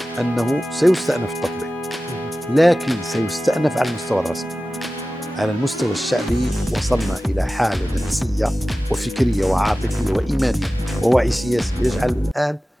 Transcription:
Already playing: analog synth pad E3 B3 G#4, horn section B3 E4 G#4
0.00 shaker
0.14 shaker
0.39 shaker
0.48 shaker
0.63 shaker
0.87 shaker
0.96 clap, shaker
1.11 shaker
1.35 shaker
1.44 clap, shaker
1.60 shaker
1.84 shaker
1.92 clap, shaker
2.08 shaker
2.32 shaker
2.41 horn section B3 E4 G#4, riser, shaker
2.56 shaker
2.81 shaker
2.89 clap, shaker
3.05 shaker
3.13 clap
3.29 shaker
3.38 shaker
3.53 shaker
3.77 shaker
3.86 clap, shaker
4.01 shaker
4.26 shaker
4.35 shaker
4.50 shaker
4.74 shaker
4.83 clap, shaker
4.98 shaker
5.22 shaker
5.80 snare
5.94 snare
6.19 snare
6.28 wobble bass G#1, analog synth pad G#3 D#4 B4, kick, crash, shaker
6.44 shaker
6.52 open hi-hat
6.67 wobble bass G#1, open hi-hat, shaker
6.76 kick, clap, shaker
6.91 wobble bass G#1, shaker
7.01 clap, open hi-hat
7.16 shaker
7.25 kick, shaker
7.40 wobble bass B1, shaker
7.49 open hi-hat
7.64 shaker
7.73 wobble bass F#1, kick, clap, shaker
7.89 shaker
7.97 open hi-hat
8.12 wobble bass G#1, shaker
8.21 kick, shaker
8.37 shaker
8.46 open hi-hat
8.60 wobble bass G#1, shaker
8.70 kick, clap, shaker
8.85 shaker
8.94 open hi-hat
9.10 shaker
9.18 kick, clap, shaker
9.33 wobble bass G#1, open hi-hat, shaker
9.42 open hi-hat
9.58 shaker
9.67 wobble bass G#1, kick, clap, shaker
9.82 shaker
9.91 open hi-hat
10.06 shaker
10.15 wobble bass G#1, analog synth pad C#4, kick, shaker
10.31 shaker
10.39 open hi-hat
10.54 wobble bass G#1, open hi-hat, shaker
10.63 kick, clap, shaker
10.78 wobble bass G#1, shaker
10.88 clap, open hi-hat
11.03 shaker
11.12 kick, shaker
11.27 wobble bass B1, shaker
11.36 open hi-hat
11.52 shaker
11.60 wobble bass F#1, kick, clap, shaker
11.76 shaker
11.84 open hi-hat
11.99 wobble bass G#1, shaker
12.09 kick, shaker
12.24 shaker

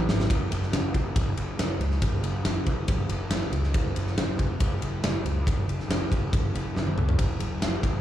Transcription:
0.09 picked electric bass G#1, snare
0.20 snare
0.30 picked electric bass F#1, kick, ride
0.51 picked electric bass F#1, ride
0.63 snare
0.72 picked electric bass F#1, snare, ride
0.94 picked electric bass F#1, kick, ride
1.16 picked electric bass F#1, kick, ride
1.37 picked electric bass F#1, ride
1.58 picked electric bass F#1, snare, ride
1.79 picked electric bass C#2, ride
1.91 snare
2.02 picked electric bass F#1, kick, ride
2.22 picked electric bass F#1, ride
2.45 picked electric bass F#1, snare, ride
2.66 picked electric bass F#1, kick, ride
2.88 picked electric bass F#1, kick, ride
3.09 picked electric bass F#1, ride
3.30 picked electric bass F#1, snare, ride
3.52 picked electric bass C#2, ride
3.64 snare
3.74 picked electric bass F#1, kick, ride
3.96 picked electric bass F#1, ride
4.07 snare
4.17 picked electric bass F#1, snare, ride
4.39 picked electric bass F#1, kick, ride
4.60 picked electric bass F#1, kick, ride
4.82 picked electric bass F#1, ride
5.04 picked electric bass F#1, snare, ride
5.25 picked electric bass C#2, ride
5.47 picked electric bass F#1, kick, ride
5.68 picked electric bass F#1, ride
5.80 snare
5.89 picked electric bass F#1, snare, ride
6.11 picked electric bass F#1, kick, ride
6.33 picked electric bass F#1, kick, ride
6.54 picked electric bass F#1, ride
6.75 picked electric bass F#1, snare
6.87 high tom
6.97 picked electric bass C#2, mid tom
7.09 floor tom
7.19 picked electric bass F#1, kick, ride, splash
7.39 picked electric bass F#1, ride
7.61 picked electric bass F#1, snare, ride
7.83 picked electric bass F#1, kick, ride

